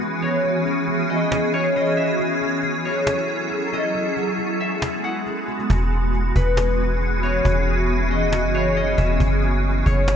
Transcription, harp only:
0.00 1.40 B4 medium
0.22 1.53 C#5 medium
1.10 1.76 D#5 medium
1.54 2.85 C#5 medium
1.76 2.03 D#5 medium
1.97 3.69 E5 medium
2.85 4.76 C#5 medium
3.73 4.67 D#5 medium
4.61 6.33 E5 medium
5.04 6.65 F#5 medium
6.36 8.41 B4 medium
7.23 8.54 C#5 medium
8.11 8.76 D#5 medium
8.55 9.85 C#5 medium
8.77 9.04 D#5 medium
8.98 10.16 E5 medium
9.86 10.16 C#5 medium

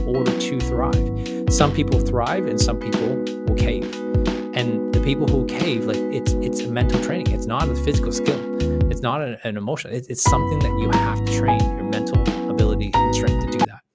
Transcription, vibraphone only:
0.14 0.57 F#3 medium
0.14 0.57 B3 medium
0.14 0.57 C#4 medium
0.14 0.57 E4 medium
0.14 0.58 B4 loud
0.60 1.39 F#3 medium
0.60 1.39 B3 medium
0.60 1.39 C#4 medium
0.60 1.39 E4 medium
0.60 1.40 B4 loud
1.47 2.07 F#3 medium
1.47 2.07 B3 medium
1.47 2.08 C#4 medium
1.47 2.08 E4 medium
1.47 2.08 B4 medium
2.26 2.76 G#3 medium
2.26 2.76 B3 medium
2.26 2.76 D#4 medium
2.26 2.76 F#4 medium
2.26 2.76 B4 loud
2.81 2.91 G#3 medium
2.81 2.91 B3 medium
2.81 2.92 D#4 medium
2.81 2.92 F#4 medium
2.81 2.92 B4 loud
2.92 3.87 G#3 medium
2.92 3.87 B3 medium
2.92 3.87 D#4 medium
2.92 3.87 F#4 medium
2.92 3.87 B4 loud
3.92 4.24 G#3 medium
3.92 4.24 B3 medium
3.92 4.24 D#4 medium
3.92 4.24 F#4 medium
3.92 4.25 B4 loud
4.28 4.58 G#3 medium
4.28 4.58 B3 medium
4.28 4.59 D#4 medium
4.28 4.59 F#4 medium
4.28 4.59 B4 medium
4.59 4.91 G#3 medium
4.59 4.91 B3 medium
4.59 4.91 D#4 medium
4.59 4.91 F#4 medium
4.59 4.91 B4 medium
4.93 5.42 G#3 medium
4.93 5.43 B3 medium
4.93 5.43 D#4 medium
4.93 5.43 F#4 medium
4.93 5.43 B4 loud
5.49 5.91 G#3 medium
5.49 5.91 B3 medium
5.49 5.91 D#4 medium
5.49 5.92 F#4 medium
5.49 5.92 B4 loud
5.93 6.72 G#3 loud
5.93 6.73 B3 medium
5.93 6.73 D#4 medium
5.93 6.73 F#4 medium
5.93 6.73 B4 loud
6.79 7.40 G#3 loud
6.79 7.40 B3 medium
6.79 7.40 D#4 medium
6.79 7.40 F#4 medium
6.79 7.40 B4 loud
7.59 8.09 G#3 medium
7.59 8.09 B3 medium
7.59 8.09 C#4 medium
7.59 8.09 F4 medium
7.59 8.09 B4 medium
8.15 8.25 G#3 medium
8.15 8.26 B3 medium
8.15 8.26 C#4 medium
8.15 8.26 F4 medium
8.15 8.26 B4 loud
8.27 8.93 G#3 medium
8.27 8.93 B3 medium
8.27 8.94 C#4 medium
8.27 8.94 F4 medium
8.27 8.94 B4 loud
10.25 10.75 F#3 medium
10.25 10.75 B3 medium
10.25 10.75 C#4 medium
10.25 10.75 E4 medium
10.25 10.76 B4 loud
10.81 11.24 F#3 medium
10.81 11.24 B3 medium
10.81 11.24 C#4 medium
10.81 11.24 E4 medium
10.81 11.24 B4 loud
11.26 12.06 F#3 medium
11.26 12.06 B3 medium
11.26 12.06 C#4 medium
11.26 12.06 E4 medium
11.26 12.06 B4 loud
12.14 12.74 F#3 medium
12.14 12.74 B3 medium
12.14 12.74 C#4 medium
12.14 12.74 E4 medium
12.14 12.74 B4 loud
12.93 13.42 G#3 loud
12.93 13.42 B3 medium
12.93 13.43 D#4 medium
12.93 13.43 F#4 medium
12.93 13.43 B4 loud
13.47 13.58 G#3 medium
13.47 13.58 B3 medium
13.47 13.58 D#4 medium
13.47 13.59 F#4 medium
13.47 13.59 B4 loud
13.59 13.65 G#3 medium
13.59 13.65 B3 medium
13.59 13.65 D#4 medium
13.59 13.65 F#4 medium
13.59 13.65 B4 loud

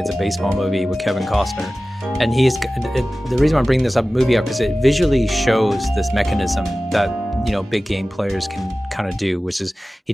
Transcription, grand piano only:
0.38 0.90 G3 medium
0.38 0.90 C4 medium
0.38 0.91 C#4 medium
0.38 0.91 F4 medium
0.38 0.91 A#4 medium
2.02 2.15 G#3 medium
2.02 2.15 C4 medium
2.02 2.15 D#4 medium
2.02 2.15 G4 medium
2.02 2.15 A#4 medium
2.83 3.36 A#3 medium
2.83 3.36 C#4 medium
2.83 3.36 F4 medium
2.83 3.36 G4 medium
2.83 3.36 C#5 medium
3.40 3.63 A#3 medium
3.40 3.63 C#4 medium
3.40 3.63 F4 medium
3.40 3.63 G4 medium
3.40 3.63 A#4 medium
4.20 4.44 G#3 medium
4.20 4.44 C#4 medium
4.20 4.44 D#4 medium
4.20 4.44 E4 medium
4.20 4.44 C5 medium
5.28 5.81 G#3 medium
5.28 5.81 C4 medium
5.28 5.81 D#4 medium
5.28 5.81 F4 medium
5.28 5.81 G4 medium
6.25 6.87 G#3 medium
6.25 6.87 C4 medium
6.25 6.87 D4 medium
6.25 6.87 F4 medium
6.25 6.87 G#4 medium
7.07 7.69 G#3 medium
7.07 7.69 B3 medium
7.07 7.69 D4 medium
7.07 7.69 F4 medium
7.07 7.69 G#4 medium
7.89 8.13 A#3 soft
7.89 8.13 D4 soft
7.89 8.13 D#4 soft
7.89 8.13 G4 soft
8.30 8.54 A#3 soft
8.30 8.54 D4 soft
8.30 8.54 D#4 soft
8.30 8.54 G4 soft

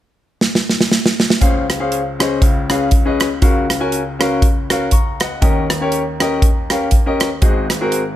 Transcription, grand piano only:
1.41 2.38 C#2 medium
1.41 2.38 C#3 medium
1.41 1.63 C#4 medium
1.41 1.64 G#4 medium
1.41 1.64 C5 medium
1.41 1.64 F5 medium
1.80 1.99 C#4 medium
1.80 2.00 G#4 medium
1.80 2.00 C5 medium
1.80 2.00 F5 medium
2.19 2.41 C#4 medium
2.19 2.42 G#4 medium
2.19 2.42 C5 medium
2.19 2.42 D#5 medium
2.42 3.38 C#2 medium
2.42 3.38 C#3 medium
2.70 2.87 C#4 medium
2.70 2.87 G#4 medium
2.70 2.87 B4 medium
2.70 2.88 F5 medium
3.05 3.26 C#4 medium
3.05 3.26 G#4 medium
3.05 3.27 B4 medium
3.05 3.27 D#5 medium
3.42 5.38 C#2 medium
3.42 5.38 C#3 medium
3.42 3.64 C#4 medium
3.42 3.64 F#4 medium
3.42 3.64 A#4 medium
3.42 3.65 F5 medium
3.80 4.00 C#4 medium
3.80 4.00 F#4 medium
3.80 4.00 A#4 medium
3.80 4.00 G#5 medium
4.19 4.43 C#4 medium
4.19 4.43 F#4 medium
4.19 4.44 A#4 medium
4.19 4.44 F5 medium
4.70 4.87 C#4 medium
4.70 4.87 F#4 medium
4.70 4.88 A#4 medium
4.70 4.88 F5 medium
4.92 5.19 A#5 medium
4.92 5.19 C#6 medium
5.21 5.41 D#5 medium
5.21 5.68 F#5 medium
5.41 7.38 D#2 medium
5.41 7.38 D#3 medium
5.41 5.64 C#4 medium
5.41 5.64 G4 medium
5.41 5.64 A#4 medium
5.41 5.65 D#5 medium
5.81 6.00 C#4 medium
5.81 6.00 G4 medium
5.81 6.00 A#4 medium
5.81 6.01 C#5 medium
6.20 6.43 C#4 medium
6.20 6.44 G4 medium
6.20 6.44 A#4 medium
6.20 6.44 D#5 medium
6.70 6.87 C#4 medium
6.70 6.88 G4 medium
6.70 6.88 A#4 medium
6.70 6.88 F5 medium
7.06 7.27 C#4 medium
7.06 7.27 G4 medium
7.06 7.27 A#4 medium
7.06 7.27 D#5 medium
7.42 8.16 G#1 medium
7.42 8.16 G#2 medium
7.42 7.64 C4 medium
7.42 7.64 F#4 medium
7.42 7.64 G#4 medium
7.42 7.65 D#5 medium
7.81 8.00 C4 medium
7.81 8.00 F#4 medium
7.81 8.00 G#4 medium
7.81 8.01 A#4 medium

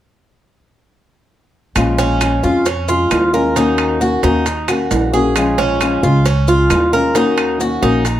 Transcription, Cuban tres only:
1.98 2.42 C#4 medium
2.44 2.65 F4 medium
2.66 2.88 C#4 medium
2.89 3.32 F4 medium
3.34 3.56 A#4 medium
3.56 4.00 D#4 medium
4.01 4.23 F#4 medium
4.24 4.67 D#4 medium
4.69 5.12 F#4 medium
5.14 5.57 G#4 medium
5.58 6.02 C#4 medium
6.03 6.25 F4 medium
6.26 6.48 C#4 medium
6.48 6.92 F4 medium
6.93 7.15 A#4 medium
7.16 7.59 D#4 medium
7.61 7.82 F#4 medium
7.83 8.19 D#4 medium

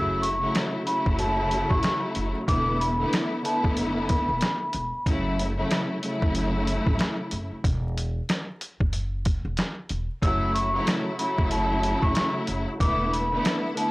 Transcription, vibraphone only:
0.00 0.19 E6 medium
0.22 0.51 C#6 medium
0.87 1.04 B5 medium
1.19 1.67 A5 medium
1.70 1.99 C#6 medium
2.48 2.77 D6 loud
2.81 3.09 B5 medium
3.45 3.62 A5 medium
4.09 5.02 B5 medium
10.23 10.52 E6 medium
10.54 10.83 C#6 medium
11.19 11.36 B5 medium
11.52 12.00 A5 medium
12.02 12.31 C#6 medium
12.80 13.09 D6 loud
13.12 13.42 B5 medium
13.77 13.90 A5 medium

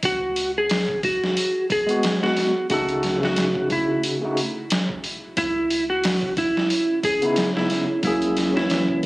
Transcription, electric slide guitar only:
0.05 0.51 F#4 loud
0.58 1.00 G#4 medium
1.05 1.65 F#4 medium
1.72 2.17 G#4 medium
2.23 2.66 F#4 medium
2.71 3.17 F#4 medium
3.25 3.67 F#4 medium
3.72 4.01 E4 medium
5.38 5.84 E4 medium
5.90 6.33 F#4 medium
6.38 6.98 E4 medium
7.05 7.50 G#4 medium
7.57 8.00 E4 medium
8.05 8.50 E4 medium
8.57 9.00 E4 medium

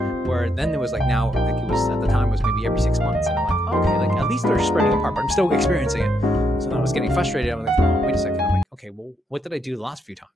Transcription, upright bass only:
0.00 0.11 G2 medium
0.12 muted upright bass stroke soft
0.25 0.60 F2 medium
0.61 0.96 D2 medium
0.97 1.32 C2 medium
1.33 1.68 A#1 medium
1.69 2.04 A1 medium
2.05 2.40 G1 medium
2.40 2.75 A1 medium
2.77 3.11 A#1 loud
3.13 3.47 D#2 medium
3.48 3.83 F2 medium
3.84 4.18 G2 medium
4.19 4.54 A#2 medium
4.55 4.90 F2 medium
4.91 5.13 D2 medium
5.14 muted upright bass stroke soft
5.28 5.62 D#2 medium
5.63 5.97 C#2 medium
5.98 6.33 G#1 medium
6.34 6.56 A#1 medium
6.59 muted upright bass stroke soft
6.70 6.92 C2 medium
6.94 muted upright bass stroke soft
7.06 7.28 C#2 medium
7.30 muted upright bass stroke soft
7.42 7.77 D#2 medium
7.77 7.99 E2 medium
8.01 muted upright bass stroke soft
8.13 8.48 F2 medium
8.49 8.61 F#2 medium

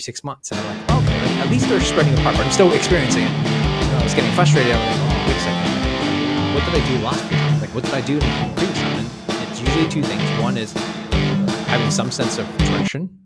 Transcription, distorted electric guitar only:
0.90 1.04 D2 medium
0.90 1.04 A2 medium
1.08 1.25 D2 loud
1.08 1.26 A2 medium
1.08 1.26 D3 medium
1.26 1.43 F2 medium
1.26 1.43 C3 medium
1.26 1.44 F3 medium
1.43 1.58 D2 medium
1.43 1.59 A2 medium
1.61 1.80 C3 medium
1.61 1.79 G3 loud
1.61 1.80 C4 medium
1.80 1.98 D3 medium
1.80 1.99 A3 medium
1.80 1.99 D4 loud
1.98 2.14 D2 medium
1.98 2.14 A2 medium
2.16 2.35 D2 medium
2.16 2.35 A2 medium
2.16 2.35 D3 medium
2.35 2.70 C3 medium
2.35 2.71 G3 medium
2.35 2.72 C4 medium
2.71 2.90 G2 medium
2.71 2.90 D3 loud
2.71 2.91 G3 loud
2.91 3.09 D2 medium
2.91 3.09 A2 loud
2.91 3.10 D3 medium
3.09 3.27 F2 medium
3.09 3.28 C3 medium
3.09 3.28 F3 medium
3.27 3.42 D2 medium
3.27 3.43 A2 medium
3.45 3.63 D2 medium
3.45 3.64 A2 medium
3.45 3.63 D3 medium
3.63 3.81 G2 medium
3.63 3.82 D3 loud
3.63 3.83 G3 medium
3.82 3.97 G2 medium
3.82 3.98 D3 medium
3.99 4.18 G2 medium
3.99 4.19 D3 medium
3.99 4.19 G3 loud
4.19 4.36 A#2 loud
4.19 4.37 F3 medium
4.19 4.38 A#3 loud
4.36 4.52 G2 medium
4.36 4.53 D3 medium
4.55 4.74 F3 medium
4.55 4.72 C4 loud
4.55 4.72 F4 loud
4.73 4.92 G3 medium
4.73 4.92 D4 medium
4.73 4.92 G4 loud
4.90 5.06 G2 medium
4.90 5.07 D3 medium
5.09 5.28 G2 medium
5.09 5.28 D3 medium
5.09 5.29 G3 medium
5.29 5.64 F3 medium
5.29 5.64 C4 medium
5.29 5.66 F4 loud
5.64 5.81 C3 medium
5.64 5.82 G3 loud
5.64 5.83 C4 loud
5.83 6.01 C3 medium
5.83 6.02 G3 medium
5.83 6.02 C4 loud
6.02 6.56 G2 loud
6.02 6.57 D3 medium
6.02 6.57 G3 medium
6.58 6.75 A#2 medium
6.58 6.75 F3 loud
6.58 6.75 A#3 loud
6.76 6.90 D2 medium
6.76 6.91 A2 medium
6.76 6.90 D3 medium
7.31 7.45 D2 medium
7.31 7.45 A2 loud
7.31 7.46 D3 medium
8.22 8.36 D2 medium
8.22 8.36 A2 medium
8.22 8.36 D3 medium
8.75 8.90 D2 medium
8.75 8.90 A2 medium
8.75 8.91 D3 loud
9.66 9.81 G2 medium
9.66 9.81 D3 medium
9.66 9.81 G3 loud
10.19 10.35 G2 medium
10.19 10.36 D3 loud
10.19 10.36 G3 loud
11.13 11.28 G2 medium
11.13 11.28 D3 medium
11.13 11.28 G3 loud
11.68 11.83 G2 medium
11.68 11.83 D3 medium
11.68 11.84 G3 loud
12.59 12.75 G2 medium
12.59 12.75 D3 medium
12.59 12.75 G3 loud

